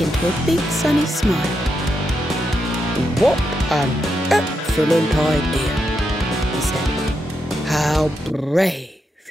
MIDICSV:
0, 0, Header, 1, 7, 480
1, 0, Start_track
1, 0, Tempo, 434153
1, 153, Time_signature, 4, 2, 24, 8
1, 9191, End_track
2, 0, Start_track
2, 0, Title_t, "Tonewheel organ"
2, 0, Program_c, 0, 16
2, 0, Note_on_c, 0, 73, 73
2, 120, Note_off_c, 0, 73, 0
2, 172, Note_on_c, 0, 64, 70
2, 179, Note_on_c, 0, 78, 74
2, 182, Note_on_c, 0, 71, 63
2, 629, Note_off_c, 0, 71, 0
2, 638, Note_on_c, 0, 57, 77
2, 640, Note_off_c, 0, 78, 0
2, 642, Note_on_c, 0, 71, 79
2, 1100, Note_off_c, 0, 64, 0
2, 1109, Note_off_c, 0, 57, 0
2, 1110, Note_on_c, 0, 78, 82
2, 1114, Note_on_c, 0, 64, 74
2, 1348, Note_off_c, 0, 78, 0
2, 1349, Note_off_c, 0, 71, 0
2, 1350, Note_off_c, 0, 64, 0
2, 1357, Note_on_c, 0, 66, 66
2, 1370, Note_on_c, 0, 73, 80
2, 1371, Note_on_c, 0, 59, 74
2, 1829, Note_off_c, 0, 66, 0
2, 1830, Note_on_c, 0, 62, 70
2, 1835, Note_off_c, 0, 59, 0
2, 1835, Note_off_c, 0, 73, 0
2, 1836, Note_on_c, 0, 55, 75
2, 1836, Note_on_c, 0, 69, 84
2, 2304, Note_off_c, 0, 62, 0
2, 2307, Note_off_c, 0, 55, 0
2, 2307, Note_off_c, 0, 69, 0
2, 2338, Note_on_c, 0, 52, 75
2, 2341, Note_on_c, 0, 59, 63
2, 2341, Note_on_c, 0, 66, 75
2, 2783, Note_on_c, 0, 72, 80
2, 2795, Note_on_c, 0, 65, 66
2, 2799, Note_off_c, 0, 52, 0
2, 2800, Note_off_c, 0, 59, 0
2, 2800, Note_off_c, 0, 66, 0
2, 2806, Note_on_c, 0, 58, 76
2, 3261, Note_off_c, 0, 72, 0
2, 3267, Note_off_c, 0, 65, 0
2, 3272, Note_off_c, 0, 58, 0
2, 3278, Note_on_c, 0, 71, 65
2, 3287, Note_on_c, 0, 78, 84
2, 3302, Note_on_c, 0, 64, 73
2, 3960, Note_on_c, 0, 69, 63
2, 3971, Note_on_c, 0, 62, 68
2, 3978, Note_on_c, 0, 76, 79
2, 3985, Note_off_c, 0, 71, 0
2, 3990, Note_off_c, 0, 78, 0
2, 3997, Note_off_c, 0, 64, 0
2, 4434, Note_on_c, 0, 68, 84
2, 4439, Note_on_c, 0, 61, 65
2, 4441, Note_on_c, 0, 54, 74
2, 4448, Note_off_c, 0, 69, 0
2, 4454, Note_off_c, 0, 62, 0
2, 4457, Note_off_c, 0, 76, 0
2, 4925, Note_off_c, 0, 68, 0
2, 4926, Note_on_c, 0, 76, 85
2, 4928, Note_off_c, 0, 61, 0
2, 4929, Note_off_c, 0, 54, 0
2, 4933, Note_on_c, 0, 62, 76
2, 4934, Note_on_c, 0, 69, 69
2, 5146, Note_on_c, 0, 57, 72
2, 5151, Note_on_c, 0, 71, 86
2, 5157, Note_on_c, 0, 64, 66
2, 5173, Note_off_c, 0, 76, 0
2, 5177, Note_off_c, 0, 62, 0
2, 5178, Note_off_c, 0, 69, 0
2, 5641, Note_off_c, 0, 57, 0
2, 5642, Note_on_c, 0, 78, 80
2, 6118, Note_off_c, 0, 71, 0
2, 6122, Note_off_c, 0, 64, 0
2, 6129, Note_off_c, 0, 78, 0
2, 6136, Note_on_c, 0, 76, 88
2, 6143, Note_on_c, 0, 62, 75
2, 6143, Note_on_c, 0, 69, 66
2, 6854, Note_off_c, 0, 76, 0
2, 6857, Note_off_c, 0, 62, 0
2, 6857, Note_off_c, 0, 69, 0
2, 6866, Note_on_c, 0, 59, 73
2, 6869, Note_on_c, 0, 66, 70
2, 6873, Note_on_c, 0, 73, 80
2, 7342, Note_off_c, 0, 59, 0
2, 7343, Note_off_c, 0, 66, 0
2, 7346, Note_off_c, 0, 73, 0
2, 7349, Note_on_c, 0, 69, 61
2, 7349, Note_on_c, 0, 76, 81
2, 7376, Note_on_c, 0, 62, 66
2, 7824, Note_off_c, 0, 69, 0
2, 7824, Note_off_c, 0, 76, 0
2, 7838, Note_off_c, 0, 62, 0
2, 9191, End_track
3, 0, Start_track
3, 0, Title_t, "Distorted electric guitar"
3, 0, Program_c, 1, 30
3, 144, Note_on_c, 1, 40, 86
3, 146, Note_on_c, 1, 47, 95
3, 158, Note_on_c, 1, 52, 87
3, 373, Note_off_c, 1, 40, 0
3, 375, Note_off_c, 1, 47, 0
3, 386, Note_on_c, 1, 40, 66
3, 388, Note_off_c, 1, 52, 0
3, 388, Note_on_c, 1, 47, 77
3, 581, Note_off_c, 1, 40, 0
3, 582, Note_off_c, 1, 47, 0
3, 640, Note_on_c, 1, 52, 95
3, 642, Note_on_c, 1, 45, 91
3, 651, Note_on_c, 1, 57, 95
3, 1108, Note_off_c, 1, 52, 0
3, 1109, Note_off_c, 1, 45, 0
3, 1113, Note_off_c, 1, 57, 0
3, 1355, Note_on_c, 1, 47, 91
3, 1359, Note_on_c, 1, 54, 91
3, 1368, Note_on_c, 1, 59, 110
3, 1825, Note_off_c, 1, 47, 0
3, 1827, Note_off_c, 1, 54, 0
3, 1832, Note_off_c, 1, 59, 0
3, 1837, Note_on_c, 1, 43, 97
3, 1839, Note_on_c, 1, 50, 93
3, 1848, Note_on_c, 1, 55, 106
3, 2294, Note_off_c, 1, 43, 0
3, 2299, Note_on_c, 1, 40, 100
3, 2306, Note_off_c, 1, 50, 0
3, 2311, Note_off_c, 1, 55, 0
3, 2312, Note_on_c, 1, 47, 97
3, 2318, Note_on_c, 1, 52, 102
3, 2530, Note_off_c, 1, 47, 0
3, 2537, Note_off_c, 1, 40, 0
3, 2543, Note_on_c, 1, 47, 97
3, 2546, Note_off_c, 1, 52, 0
3, 2551, Note_on_c, 1, 54, 91
3, 2559, Note_on_c, 1, 59, 109
3, 2783, Note_off_c, 1, 47, 0
3, 2783, Note_on_c, 1, 46, 94
3, 2788, Note_off_c, 1, 54, 0
3, 2788, Note_on_c, 1, 53, 102
3, 2795, Note_off_c, 1, 59, 0
3, 2795, Note_on_c, 1, 58, 99
3, 3258, Note_off_c, 1, 46, 0
3, 3261, Note_off_c, 1, 53, 0
3, 3263, Note_on_c, 1, 47, 78
3, 3264, Note_off_c, 1, 58, 0
3, 3268, Note_on_c, 1, 40, 66
3, 3457, Note_off_c, 1, 47, 0
3, 3460, Note_off_c, 1, 40, 0
3, 3503, Note_on_c, 1, 40, 90
3, 3517, Note_on_c, 1, 47, 95
3, 3526, Note_on_c, 1, 52, 97
3, 3729, Note_off_c, 1, 40, 0
3, 3734, Note_on_c, 1, 43, 96
3, 3738, Note_off_c, 1, 47, 0
3, 3743, Note_on_c, 1, 50, 94
3, 3745, Note_off_c, 1, 52, 0
3, 3749, Note_on_c, 1, 55, 107
3, 3965, Note_off_c, 1, 50, 0
3, 3973, Note_off_c, 1, 43, 0
3, 3979, Note_on_c, 1, 50, 98
3, 3981, Note_off_c, 1, 55, 0
3, 3987, Note_on_c, 1, 57, 96
3, 3995, Note_on_c, 1, 62, 104
3, 4201, Note_off_c, 1, 50, 0
3, 4206, Note_off_c, 1, 57, 0
3, 4215, Note_on_c, 1, 50, 70
3, 4219, Note_on_c, 1, 57, 80
3, 4224, Note_off_c, 1, 62, 0
3, 4413, Note_off_c, 1, 50, 0
3, 4415, Note_off_c, 1, 57, 0
3, 4448, Note_on_c, 1, 54, 101
3, 4457, Note_on_c, 1, 61, 97
3, 4459, Note_on_c, 1, 66, 101
3, 4930, Note_off_c, 1, 54, 0
3, 4935, Note_off_c, 1, 61, 0
3, 4935, Note_off_c, 1, 66, 0
3, 5182, Note_on_c, 1, 57, 92
3, 5194, Note_on_c, 1, 64, 95
3, 5201, Note_on_c, 1, 69, 106
3, 5649, Note_on_c, 1, 52, 93
3, 5652, Note_off_c, 1, 57, 0
3, 5653, Note_off_c, 1, 64, 0
3, 5657, Note_on_c, 1, 59, 112
3, 5666, Note_off_c, 1, 69, 0
3, 5667, Note_on_c, 1, 64, 102
3, 6122, Note_off_c, 1, 52, 0
3, 6127, Note_on_c, 1, 50, 97
3, 6134, Note_off_c, 1, 59, 0
3, 6138, Note_off_c, 1, 64, 0
3, 6141, Note_on_c, 1, 57, 98
3, 6143, Note_on_c, 1, 62, 102
3, 6357, Note_off_c, 1, 57, 0
3, 6369, Note_off_c, 1, 50, 0
3, 6370, Note_on_c, 1, 57, 82
3, 6377, Note_off_c, 1, 62, 0
3, 6383, Note_on_c, 1, 64, 92
3, 6392, Note_on_c, 1, 69, 90
3, 6611, Note_off_c, 1, 57, 0
3, 6617, Note_off_c, 1, 64, 0
3, 6622, Note_off_c, 1, 69, 0
3, 6628, Note_on_c, 1, 56, 82
3, 6630, Note_on_c, 1, 63, 90
3, 6632, Note_on_c, 1, 68, 92
3, 6860, Note_off_c, 1, 56, 0
3, 6861, Note_off_c, 1, 63, 0
3, 6862, Note_off_c, 1, 68, 0
3, 6871, Note_on_c, 1, 47, 93
3, 6877, Note_on_c, 1, 54, 107
3, 6880, Note_on_c, 1, 59, 104
3, 7333, Note_off_c, 1, 54, 0
3, 7342, Note_off_c, 1, 47, 0
3, 7346, Note_on_c, 1, 54, 91
3, 7347, Note_off_c, 1, 59, 0
3, 7350, Note_on_c, 1, 61, 89
3, 7367, Note_on_c, 1, 66, 96
3, 7580, Note_off_c, 1, 54, 0
3, 7582, Note_off_c, 1, 61, 0
3, 7590, Note_off_c, 1, 66, 0
3, 7594, Note_on_c, 1, 50, 86
3, 7596, Note_on_c, 1, 57, 92
3, 7605, Note_on_c, 1, 62, 97
3, 7824, Note_off_c, 1, 50, 0
3, 7825, Note_off_c, 1, 57, 0
3, 7829, Note_off_c, 1, 62, 0
3, 9191, End_track
4, 0, Start_track
4, 0, Title_t, "Fingered electric bass"
4, 0, Program_c, 2, 33
4, 0, Note_on_c, 2, 32, 86
4, 135, Note_off_c, 2, 32, 0
4, 163, Note_on_c, 2, 28, 93
4, 381, Note_off_c, 2, 28, 0
4, 398, Note_on_c, 2, 28, 79
4, 618, Note_off_c, 2, 28, 0
4, 649, Note_on_c, 2, 33, 98
4, 1087, Note_off_c, 2, 33, 0
4, 1355, Note_on_c, 2, 35, 104
4, 1799, Note_off_c, 2, 35, 0
4, 1830, Note_on_c, 2, 31, 100
4, 2276, Note_off_c, 2, 31, 0
4, 2321, Note_on_c, 2, 28, 100
4, 2539, Note_off_c, 2, 28, 0
4, 2558, Note_on_c, 2, 35, 89
4, 2777, Note_off_c, 2, 35, 0
4, 2793, Note_on_c, 2, 34, 102
4, 3237, Note_off_c, 2, 34, 0
4, 3269, Note_on_c, 2, 28, 88
4, 3492, Note_off_c, 2, 28, 0
4, 3507, Note_on_c, 2, 28, 104
4, 3730, Note_off_c, 2, 28, 0
4, 3740, Note_on_c, 2, 31, 97
4, 3966, Note_off_c, 2, 31, 0
4, 3986, Note_on_c, 2, 38, 94
4, 4210, Note_off_c, 2, 38, 0
4, 4225, Note_on_c, 2, 38, 86
4, 4449, Note_off_c, 2, 38, 0
4, 4482, Note_on_c, 2, 42, 106
4, 4921, Note_off_c, 2, 42, 0
4, 5181, Note_on_c, 2, 45, 101
4, 5629, Note_off_c, 2, 45, 0
4, 5663, Note_on_c, 2, 40, 104
4, 6111, Note_off_c, 2, 40, 0
4, 6139, Note_on_c, 2, 38, 90
4, 6366, Note_off_c, 2, 38, 0
4, 6380, Note_on_c, 2, 45, 93
4, 6606, Note_off_c, 2, 45, 0
4, 6622, Note_on_c, 2, 44, 99
4, 6848, Note_off_c, 2, 44, 0
4, 6866, Note_on_c, 2, 35, 101
4, 7313, Note_off_c, 2, 35, 0
4, 7340, Note_on_c, 2, 42, 101
4, 7567, Note_off_c, 2, 42, 0
4, 7583, Note_on_c, 2, 38, 99
4, 7809, Note_off_c, 2, 38, 0
4, 7826, Note_on_c, 2, 28, 82
4, 8275, Note_off_c, 2, 28, 0
4, 8317, Note_on_c, 2, 38, 86
4, 8537, Note_off_c, 2, 38, 0
4, 8548, Note_on_c, 2, 28, 82
4, 8773, Note_off_c, 2, 28, 0
4, 8786, Note_on_c, 2, 31, 94
4, 9012, Note_off_c, 2, 31, 0
4, 9043, Note_on_c, 2, 28, 71
4, 9191, Note_off_c, 2, 28, 0
4, 9191, End_track
5, 0, Start_track
5, 0, Title_t, "Muted distorted electric guitar strokes"
5, 1125, Note_on_c, 9, 29, 58
5, 1235, Note_off_c, 9, 29, 0
5, 4945, Note_on_c, 9, 29, 64
5, 5056, Note_off_c, 9, 29, 0
5, 9191, End_track
6, 0, Start_track
6, 0, Title_t, "Muted fingered electric bass strokes"
6, 1127, Note_on_c, 9, 29, 44
6, 1238, Note_off_c, 9, 29, 0
6, 4960, Note_on_c, 9, 29, 42
6, 5071, Note_off_c, 9, 29, 0
6, 9191, End_track
7, 0, Start_track
7, 0, Title_t, "Drums"
7, 38, Note_on_c, 9, 38, 100
7, 148, Note_off_c, 9, 38, 0
7, 157, Note_on_c, 9, 36, 113
7, 157, Note_on_c, 9, 49, 123
7, 267, Note_off_c, 9, 36, 0
7, 267, Note_off_c, 9, 49, 0
7, 402, Note_on_c, 9, 51, 73
7, 513, Note_off_c, 9, 51, 0
7, 639, Note_on_c, 9, 51, 101
7, 640, Note_on_c, 9, 38, 118
7, 749, Note_off_c, 9, 51, 0
7, 750, Note_off_c, 9, 38, 0
7, 876, Note_on_c, 9, 51, 82
7, 986, Note_off_c, 9, 51, 0
7, 1118, Note_on_c, 9, 51, 109
7, 1228, Note_off_c, 9, 51, 0
7, 1357, Note_on_c, 9, 36, 109
7, 1357, Note_on_c, 9, 51, 70
7, 1468, Note_off_c, 9, 36, 0
7, 1468, Note_off_c, 9, 51, 0
7, 1594, Note_on_c, 9, 51, 113
7, 1595, Note_on_c, 9, 38, 115
7, 1705, Note_off_c, 9, 51, 0
7, 1706, Note_off_c, 9, 38, 0
7, 1836, Note_on_c, 9, 36, 110
7, 1838, Note_on_c, 9, 51, 76
7, 1947, Note_off_c, 9, 36, 0
7, 1949, Note_off_c, 9, 51, 0
7, 1962, Note_on_c, 9, 38, 33
7, 2067, Note_on_c, 9, 51, 110
7, 2073, Note_off_c, 9, 38, 0
7, 2073, Note_on_c, 9, 36, 116
7, 2178, Note_off_c, 9, 51, 0
7, 2183, Note_off_c, 9, 36, 0
7, 2311, Note_on_c, 9, 51, 75
7, 2313, Note_on_c, 9, 36, 108
7, 2421, Note_off_c, 9, 51, 0
7, 2424, Note_off_c, 9, 36, 0
7, 2543, Note_on_c, 9, 51, 114
7, 2544, Note_on_c, 9, 38, 124
7, 2654, Note_off_c, 9, 51, 0
7, 2655, Note_off_c, 9, 38, 0
7, 2793, Note_on_c, 9, 36, 119
7, 2795, Note_on_c, 9, 51, 97
7, 2904, Note_off_c, 9, 36, 0
7, 2906, Note_off_c, 9, 51, 0
7, 2919, Note_on_c, 9, 38, 34
7, 3029, Note_off_c, 9, 38, 0
7, 3030, Note_on_c, 9, 51, 124
7, 3141, Note_off_c, 9, 51, 0
7, 3264, Note_on_c, 9, 51, 78
7, 3375, Note_off_c, 9, 51, 0
7, 3502, Note_on_c, 9, 51, 112
7, 3503, Note_on_c, 9, 38, 113
7, 3612, Note_off_c, 9, 51, 0
7, 3613, Note_off_c, 9, 38, 0
7, 3737, Note_on_c, 9, 51, 79
7, 3742, Note_on_c, 9, 36, 111
7, 3848, Note_off_c, 9, 51, 0
7, 3853, Note_off_c, 9, 36, 0
7, 3982, Note_on_c, 9, 51, 110
7, 3984, Note_on_c, 9, 36, 112
7, 4093, Note_off_c, 9, 51, 0
7, 4094, Note_off_c, 9, 36, 0
7, 4226, Note_on_c, 9, 51, 75
7, 4337, Note_off_c, 9, 51, 0
7, 4461, Note_on_c, 9, 51, 107
7, 4462, Note_on_c, 9, 38, 117
7, 4572, Note_off_c, 9, 51, 0
7, 4573, Note_off_c, 9, 38, 0
7, 4698, Note_on_c, 9, 51, 89
7, 4808, Note_off_c, 9, 51, 0
7, 4940, Note_on_c, 9, 51, 109
7, 5051, Note_off_c, 9, 51, 0
7, 5183, Note_on_c, 9, 36, 102
7, 5184, Note_on_c, 9, 51, 74
7, 5293, Note_off_c, 9, 36, 0
7, 5295, Note_off_c, 9, 51, 0
7, 5418, Note_on_c, 9, 51, 99
7, 5419, Note_on_c, 9, 38, 120
7, 5529, Note_off_c, 9, 51, 0
7, 5530, Note_off_c, 9, 38, 0
7, 5662, Note_on_c, 9, 36, 103
7, 5666, Note_on_c, 9, 51, 77
7, 5773, Note_off_c, 9, 36, 0
7, 5776, Note_off_c, 9, 51, 0
7, 5785, Note_on_c, 9, 38, 34
7, 5896, Note_off_c, 9, 38, 0
7, 5901, Note_on_c, 9, 36, 74
7, 6012, Note_off_c, 9, 36, 0
7, 6023, Note_on_c, 9, 36, 61
7, 6134, Note_off_c, 9, 36, 0
7, 6144, Note_on_c, 9, 36, 66
7, 6254, Note_off_c, 9, 36, 0
7, 6262, Note_on_c, 9, 36, 66
7, 6373, Note_off_c, 9, 36, 0
7, 6381, Note_on_c, 9, 36, 81
7, 6491, Note_off_c, 9, 36, 0
7, 6500, Note_on_c, 9, 36, 70
7, 6611, Note_off_c, 9, 36, 0
7, 6619, Note_on_c, 9, 36, 96
7, 6729, Note_off_c, 9, 36, 0
7, 6739, Note_on_c, 9, 36, 79
7, 6849, Note_off_c, 9, 36, 0
7, 6860, Note_on_c, 9, 36, 94
7, 6971, Note_off_c, 9, 36, 0
7, 6981, Note_on_c, 9, 38, 80
7, 7091, Note_off_c, 9, 38, 0
7, 7103, Note_on_c, 9, 36, 91
7, 7214, Note_off_c, 9, 36, 0
7, 7221, Note_on_c, 9, 38, 88
7, 7332, Note_off_c, 9, 38, 0
7, 7340, Note_on_c, 9, 36, 96
7, 7451, Note_off_c, 9, 36, 0
7, 7463, Note_on_c, 9, 38, 93
7, 7573, Note_off_c, 9, 38, 0
7, 7582, Note_on_c, 9, 36, 113
7, 7692, Note_off_c, 9, 36, 0
7, 7710, Note_on_c, 9, 38, 89
7, 7821, Note_off_c, 9, 38, 0
7, 7825, Note_on_c, 9, 36, 106
7, 7825, Note_on_c, 9, 51, 97
7, 7936, Note_off_c, 9, 36, 0
7, 7936, Note_off_c, 9, 51, 0
7, 8069, Note_on_c, 9, 51, 68
7, 8179, Note_off_c, 9, 51, 0
7, 8299, Note_on_c, 9, 51, 98
7, 8301, Note_on_c, 9, 38, 109
7, 8410, Note_off_c, 9, 51, 0
7, 8411, Note_off_c, 9, 38, 0
7, 8547, Note_on_c, 9, 51, 74
7, 8657, Note_off_c, 9, 51, 0
7, 8789, Note_on_c, 9, 36, 100
7, 8793, Note_on_c, 9, 51, 93
7, 8900, Note_off_c, 9, 36, 0
7, 8903, Note_off_c, 9, 51, 0
7, 9025, Note_on_c, 9, 51, 64
7, 9136, Note_off_c, 9, 51, 0
7, 9191, End_track
0, 0, End_of_file